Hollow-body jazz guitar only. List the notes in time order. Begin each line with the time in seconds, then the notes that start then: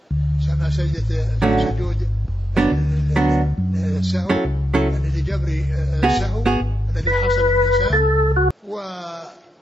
1.42 D3 F#3 A3 C#4
2.57 F#3 B3 D4
3.16 F#3 B3 D4
4.30 F#3 C#4 E4 A4
4.74 F#3 C#4 E4 A4
6.03 B3 F#4 G#4
6.46 B3 F#4 G#4